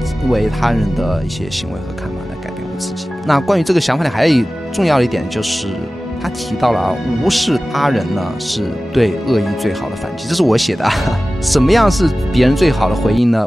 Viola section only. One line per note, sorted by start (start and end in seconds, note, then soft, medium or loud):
0.00 1.04 F#4 medium
1.27 3.66 F#3 soft
1.27 3.65 F#4 soft
3.69 6.08 G#3 soft
3.69 8.50 B3 soft
6.11 8.50 F#4 soft
8.55 10.73 G#3 soft
8.55 10.77 G#4 soft
10.97 11.10 F#4 medium
11.12 11.18 F#4 soft
11.27 11.33 F#4 medium
11.41 11.47 F#4 medium
11.57 11.63 F#4 soft
11.87 11.93 F#4 medium
12.02 12.08 F#4 soft
12.18 12.24 F#4 medium
12.32 12.38 F#4 soft
12.63 12.69 F#4 medium
12.77 12.84 F#4 medium
12.93 12.99 F#4 soft
13.08 13.14 F#4 medium